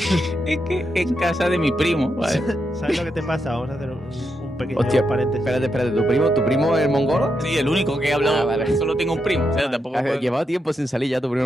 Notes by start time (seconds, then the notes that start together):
Already playing: D#4
0.04 E2 B4 B5
0.23 D#4
0.41 B3
0.60 G#3
0.78 B3
0.98 D#4
1.16 B3 C#5 C#6
1.36 G#3
1.56 B3 D#5 D#6
1.76 A#3
1.96 B3
2.17 G#3
2.37 D#2 B4 B5
2.58 D#4
2.78 G3
2.98 A#2
3.18 D#4 A#4 A#5
3.38 G3
3.57 D#4
3.78 G3
3.98 D#4
4.19 C#4
4.38 D#4
4.59 G3
4.79 G#1 G#2 D#5 G#5
5.08 G#3
5.33 B3
5.58 D#4
5.84 G#4
5.97 D#5 F#5
6.10 D#4
6.17 B4 D#5
6.36 B3 C#5 E5
6.60 G#3
6.87 D#3
7.11 B1 B2 B4 D#5
7.36 B3
7.61 G#4
7.86 B3
8.10 G#4
8.35 B3
8.59 G#4
8.85 B3
9.10 G#3
9.16 D#5 F#5
9.34 E1 E2 B4 E5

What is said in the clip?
es que en casa de mi primo, ¿vale? ¿Sabes lo que te pasa? Vamos a hacer un, un pequeño Hostia, paréntesis. espérate, espérate, ¿tu primo, tu primo es el mongolo? Sí, el único que he hablado, Ah, vale. solo tengo un primo, o sea, tampoco puedo- llevado tiempo sin salir ya tu primo